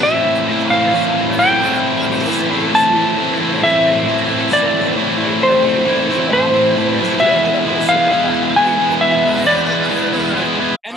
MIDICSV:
0, 0, Header, 1, 3, 480
1, 0, Start_track
1, 0, Key_signature, 0, "minor"
1, 0, Tempo, 898204
1, 20, Time_signature, 4, 2, 24, 8
1, 5754, End_track
2, 0, Start_track
2, 0, Title_t, "Electric slide guitar"
2, 0, Program_c, 0, 29
2, 17, Note_on_c, 0, 76, 95
2, 374, Note_off_c, 0, 76, 0
2, 376, Note_on_c, 0, 77, 86
2, 741, Note_off_c, 0, 77, 0
2, 743, Note_on_c, 0, 79, 89
2, 1198, Note_off_c, 0, 79, 0
2, 1469, Note_on_c, 0, 81, 126
2, 1942, Note_on_c, 0, 76, 119
2, 1956, Note_off_c, 0, 81, 0
2, 2422, Note_on_c, 0, 74, 90
2, 2432, Note_off_c, 0, 76, 0
2, 2876, Note_off_c, 0, 74, 0
2, 2903, Note_on_c, 0, 72, 108
2, 3357, Note_off_c, 0, 72, 0
2, 3384, Note_on_c, 0, 72, 106
2, 3688, Note_off_c, 0, 72, 0
2, 3688, Note_on_c, 0, 71, 106
2, 3837, Note_off_c, 0, 71, 0
2, 3847, Note_on_c, 0, 76, 117
2, 4213, Note_off_c, 0, 76, 0
2, 4215, Note_on_c, 0, 77, 95
2, 4553, Note_off_c, 0, 77, 0
2, 4576, Note_on_c, 0, 80, 105
2, 4798, Note_off_c, 0, 80, 0
2, 4815, Note_on_c, 0, 76, 113
2, 5038, Note_off_c, 0, 76, 0
2, 5059, Note_on_c, 0, 74, 98
2, 5754, Note_off_c, 0, 74, 0
2, 5754, End_track
3, 0, Start_track
3, 0, Title_t, "Distorted electric guitar"
3, 0, Program_c, 1, 30
3, 17, Note_on_c, 1, 45, 103
3, 24, Note_on_c, 1, 52, 106
3, 25, Note_on_c, 1, 57, 101
3, 31, Note_on_c, 1, 60, 102
3, 32, Note_on_c, 1, 64, 108
3, 255, Note_off_c, 1, 52, 0
3, 257, Note_on_c, 1, 52, 75
3, 260, Note_off_c, 1, 57, 0
3, 262, Note_on_c, 1, 57, 86
3, 265, Note_off_c, 1, 60, 0
3, 267, Note_on_c, 1, 60, 89
3, 271, Note_off_c, 1, 64, 0
3, 273, Note_on_c, 1, 64, 84
3, 378, Note_off_c, 1, 64, 0
3, 380, Note_on_c, 1, 64, 65
3, 387, Note_off_c, 1, 60, 0
3, 389, Note_on_c, 1, 60, 63
3, 393, Note_off_c, 1, 57, 0
3, 395, Note_on_c, 1, 57, 59
3, 496, Note_off_c, 1, 45, 0
3, 498, Note_off_c, 1, 52, 0
3, 498, Note_on_c, 1, 45, 83
3, 501, Note_on_c, 1, 52, 96
3, 503, Note_off_c, 1, 57, 0
3, 505, Note_on_c, 1, 57, 100
3, 508, Note_off_c, 1, 60, 0
3, 510, Note_off_c, 1, 64, 0
3, 510, Note_on_c, 1, 60, 90
3, 512, Note_on_c, 1, 64, 109
3, 737, Note_off_c, 1, 52, 0
3, 739, Note_on_c, 1, 52, 78
3, 744, Note_off_c, 1, 57, 0
3, 746, Note_on_c, 1, 57, 78
3, 750, Note_off_c, 1, 60, 0
3, 752, Note_on_c, 1, 60, 87
3, 754, Note_off_c, 1, 64, 0
3, 756, Note_on_c, 1, 64, 88
3, 860, Note_off_c, 1, 64, 0
3, 861, Note_off_c, 1, 60, 0
3, 862, Note_on_c, 1, 64, 74
3, 868, Note_on_c, 1, 60, 72
3, 870, Note_off_c, 1, 57, 0
3, 876, Note_on_c, 1, 57, 56
3, 1211, Note_off_c, 1, 52, 0
3, 1213, Note_off_c, 1, 57, 0
3, 1213, Note_on_c, 1, 52, 77
3, 1218, Note_off_c, 1, 60, 0
3, 1220, Note_on_c, 1, 57, 78
3, 1224, Note_on_c, 1, 60, 84
3, 1226, Note_off_c, 1, 64, 0
3, 1228, Note_on_c, 1, 64, 75
3, 1337, Note_off_c, 1, 64, 0
3, 1339, Note_on_c, 1, 64, 80
3, 1342, Note_off_c, 1, 60, 0
3, 1348, Note_off_c, 1, 57, 0
3, 1349, Note_on_c, 1, 60, 70
3, 1354, Note_on_c, 1, 57, 66
3, 1449, Note_off_c, 1, 45, 0
3, 1451, Note_on_c, 1, 45, 90
3, 1455, Note_off_c, 1, 57, 0
3, 1457, Note_off_c, 1, 52, 0
3, 1457, Note_off_c, 1, 60, 0
3, 1459, Note_on_c, 1, 52, 103
3, 1461, Note_on_c, 1, 57, 106
3, 1464, Note_on_c, 1, 60, 102
3, 1467, Note_off_c, 1, 64, 0
3, 1469, Note_on_c, 1, 64, 109
3, 1574, Note_off_c, 1, 64, 0
3, 1576, Note_off_c, 1, 60, 0
3, 1576, Note_on_c, 1, 64, 83
3, 1582, Note_off_c, 1, 57, 0
3, 1582, Note_on_c, 1, 60, 67
3, 1589, Note_on_c, 1, 57, 66
3, 1690, Note_off_c, 1, 57, 0
3, 1692, Note_off_c, 1, 52, 0
3, 1694, Note_on_c, 1, 52, 80
3, 1696, Note_on_c, 1, 57, 88
3, 1698, Note_off_c, 1, 60, 0
3, 1704, Note_on_c, 1, 60, 88
3, 1706, Note_off_c, 1, 64, 0
3, 1708, Note_on_c, 1, 64, 84
3, 1813, Note_off_c, 1, 45, 0
3, 1813, Note_off_c, 1, 60, 0
3, 1813, Note_off_c, 1, 64, 0
3, 1815, Note_on_c, 1, 64, 80
3, 1819, Note_on_c, 1, 60, 75
3, 1824, Note_off_c, 1, 57, 0
3, 1830, Note_on_c, 1, 57, 65
3, 1933, Note_on_c, 1, 45, 103
3, 1935, Note_off_c, 1, 52, 0
3, 1937, Note_off_c, 1, 57, 0
3, 1938, Note_on_c, 1, 52, 109
3, 1942, Note_off_c, 1, 60, 0
3, 1944, Note_on_c, 1, 57, 102
3, 1948, Note_off_c, 1, 64, 0
3, 1948, Note_on_c, 1, 60, 111
3, 1950, Note_on_c, 1, 64, 125
3, 2170, Note_off_c, 1, 52, 0
3, 2172, Note_on_c, 1, 52, 79
3, 2173, Note_off_c, 1, 57, 0
3, 2176, Note_off_c, 1, 60, 0
3, 2179, Note_on_c, 1, 57, 85
3, 2183, Note_on_c, 1, 60, 88
3, 2184, Note_off_c, 1, 64, 0
3, 2186, Note_on_c, 1, 64, 83
3, 2287, Note_off_c, 1, 64, 0
3, 2289, Note_on_c, 1, 64, 84
3, 2290, Note_off_c, 1, 60, 0
3, 2296, Note_off_c, 1, 57, 0
3, 2297, Note_on_c, 1, 60, 69
3, 2303, Note_on_c, 1, 57, 59
3, 2404, Note_off_c, 1, 45, 0
3, 2410, Note_on_c, 1, 45, 95
3, 2412, Note_off_c, 1, 57, 0
3, 2413, Note_off_c, 1, 52, 0
3, 2414, Note_off_c, 1, 60, 0
3, 2415, Note_on_c, 1, 52, 95
3, 2419, Note_on_c, 1, 57, 111
3, 2420, Note_on_c, 1, 60, 98
3, 2422, Note_off_c, 1, 64, 0
3, 2425, Note_on_c, 1, 64, 110
3, 2650, Note_off_c, 1, 52, 0
3, 2652, Note_on_c, 1, 52, 79
3, 2653, Note_off_c, 1, 57, 0
3, 2657, Note_off_c, 1, 60, 0
3, 2660, Note_on_c, 1, 57, 84
3, 2663, Note_on_c, 1, 60, 86
3, 2666, Note_off_c, 1, 64, 0
3, 2668, Note_on_c, 1, 64, 92
3, 2763, Note_off_c, 1, 64, 0
3, 2769, Note_on_c, 1, 64, 83
3, 2771, Note_off_c, 1, 60, 0
3, 2777, Note_off_c, 1, 57, 0
3, 2777, Note_on_c, 1, 60, 69
3, 2784, Note_on_c, 1, 57, 71
3, 2892, Note_off_c, 1, 45, 0
3, 3013, Note_off_c, 1, 52, 0
3, 3127, Note_on_c, 1, 52, 75
3, 3129, Note_off_c, 1, 57, 0
3, 3132, Note_off_c, 1, 60, 0
3, 3136, Note_on_c, 1, 57, 78
3, 3137, Note_off_c, 1, 64, 0
3, 3138, Note_on_c, 1, 60, 78
3, 3144, Note_on_c, 1, 64, 88
3, 3245, Note_off_c, 1, 64, 0
3, 3252, Note_off_c, 1, 60, 0
3, 3252, Note_on_c, 1, 64, 83
3, 3258, Note_on_c, 1, 60, 76
3, 3259, Note_off_c, 1, 57, 0
3, 3266, Note_on_c, 1, 57, 68
3, 3370, Note_off_c, 1, 52, 0
3, 3372, Note_on_c, 1, 45, 109
3, 3376, Note_off_c, 1, 57, 0
3, 3376, Note_on_c, 1, 52, 99
3, 3377, Note_off_c, 1, 60, 0
3, 3381, Note_off_c, 1, 64, 0
3, 3382, Note_on_c, 1, 57, 112
3, 3383, Note_on_c, 1, 60, 117
3, 3387, Note_on_c, 1, 64, 113
3, 3486, Note_off_c, 1, 64, 0
3, 3492, Note_on_c, 1, 64, 82
3, 3495, Note_off_c, 1, 60, 0
3, 3501, Note_on_c, 1, 60, 72
3, 3502, Note_off_c, 1, 57, 0
3, 3508, Note_on_c, 1, 57, 72
3, 3615, Note_off_c, 1, 52, 0
3, 3620, Note_off_c, 1, 57, 0
3, 3622, Note_on_c, 1, 52, 81
3, 3623, Note_off_c, 1, 60, 0
3, 3626, Note_on_c, 1, 57, 84
3, 3630, Note_off_c, 1, 64, 0
3, 3630, Note_on_c, 1, 60, 82
3, 3636, Note_on_c, 1, 64, 77
3, 3730, Note_off_c, 1, 64, 0
3, 3733, Note_off_c, 1, 45, 0
3, 3736, Note_on_c, 1, 64, 92
3, 3740, Note_off_c, 1, 60, 0
3, 3744, Note_off_c, 1, 57, 0
3, 3747, Note_on_c, 1, 60, 76
3, 3750, Note_on_c, 1, 57, 62
3, 3840, Note_off_c, 1, 64, 0
3, 3843, Note_off_c, 1, 52, 0
3, 3845, Note_off_c, 1, 60, 0
3, 3847, Note_off_c, 1, 57, 0
3, 3855, Note_on_c, 1, 52, 108
3, 3863, Note_on_c, 1, 56, 113
3, 3864, Note_on_c, 1, 59, 114
3, 3873, Note_on_c, 1, 64, 105
3, 4086, Note_off_c, 1, 52, 0
3, 4092, Note_on_c, 1, 52, 82
3, 4095, Note_off_c, 1, 56, 0
3, 4101, Note_off_c, 1, 59, 0
3, 4101, Note_on_c, 1, 56, 86
3, 4103, Note_on_c, 1, 59, 83
3, 4104, Note_off_c, 1, 64, 0
3, 4111, Note_on_c, 1, 64, 91
3, 4205, Note_off_c, 1, 64, 0
3, 4212, Note_on_c, 1, 64, 72
3, 4218, Note_off_c, 1, 59, 0
3, 4220, Note_on_c, 1, 59, 71
3, 4222, Note_off_c, 1, 56, 0
3, 4228, Note_on_c, 1, 56, 74
3, 4324, Note_off_c, 1, 52, 0
3, 4330, Note_on_c, 1, 52, 92
3, 4331, Note_off_c, 1, 56, 0
3, 4337, Note_on_c, 1, 56, 105
3, 4339, Note_off_c, 1, 59, 0
3, 4340, Note_off_c, 1, 64, 0
3, 4342, Note_on_c, 1, 59, 116
3, 4346, Note_on_c, 1, 64, 127
3, 4565, Note_off_c, 1, 52, 0
3, 4571, Note_on_c, 1, 52, 81
3, 4572, Note_off_c, 1, 56, 0
3, 4578, Note_off_c, 1, 59, 0
3, 4578, Note_off_c, 1, 64, 0
3, 4578, Note_on_c, 1, 56, 90
3, 4581, Note_on_c, 1, 59, 84
3, 4585, Note_on_c, 1, 64, 93
3, 4686, Note_off_c, 1, 64, 0
3, 4692, Note_on_c, 1, 64, 72
3, 4697, Note_off_c, 1, 59, 0
3, 4700, Note_on_c, 1, 59, 66
3, 4701, Note_off_c, 1, 56, 0
3, 4707, Note_on_c, 1, 56, 65
3, 4933, Note_off_c, 1, 52, 0
3, 5052, Note_off_c, 1, 56, 0
3, 5053, Note_on_c, 1, 52, 82
3, 5059, Note_on_c, 1, 56, 77
3, 5062, Note_off_c, 1, 59, 0
3, 5062, Note_off_c, 1, 64, 0
3, 5064, Note_on_c, 1, 59, 79
3, 5068, Note_on_c, 1, 64, 95
3, 5164, Note_off_c, 1, 64, 0
3, 5171, Note_on_c, 1, 64, 77
3, 5178, Note_off_c, 1, 59, 0
3, 5180, Note_on_c, 1, 59, 74
3, 5181, Note_off_c, 1, 56, 0
3, 5188, Note_on_c, 1, 56, 70
3, 5285, Note_off_c, 1, 52, 0
3, 5290, Note_off_c, 1, 56, 0
3, 5291, Note_on_c, 1, 52, 100
3, 5296, Note_on_c, 1, 56, 104
3, 5299, Note_off_c, 1, 59, 0
3, 5299, Note_off_c, 1, 64, 0
3, 5301, Note_on_c, 1, 59, 100
3, 5306, Note_on_c, 1, 64, 110
3, 5404, Note_off_c, 1, 64, 0
3, 5411, Note_on_c, 1, 64, 73
3, 5418, Note_off_c, 1, 59, 0
3, 5420, Note_off_c, 1, 56, 0
3, 5420, Note_on_c, 1, 59, 69
3, 5426, Note_on_c, 1, 56, 69
3, 5526, Note_off_c, 1, 52, 0
3, 5532, Note_off_c, 1, 56, 0
3, 5532, Note_on_c, 1, 52, 72
3, 5538, Note_on_c, 1, 56, 71
3, 5540, Note_off_c, 1, 64, 0
3, 5542, Note_off_c, 1, 59, 0
3, 5544, Note_on_c, 1, 59, 81
3, 5546, Note_on_c, 1, 64, 78
3, 5653, Note_off_c, 1, 64, 0
3, 5660, Note_on_c, 1, 64, 78
3, 5665, Note_off_c, 1, 56, 0
3, 5665, Note_off_c, 1, 59, 0
3, 5668, Note_on_c, 1, 59, 74
3, 5671, Note_on_c, 1, 56, 67
3, 5754, Note_off_c, 1, 52, 0
3, 5754, Note_off_c, 1, 56, 0
3, 5754, Note_off_c, 1, 59, 0
3, 5754, Note_off_c, 1, 64, 0
3, 5754, End_track
0, 0, End_of_file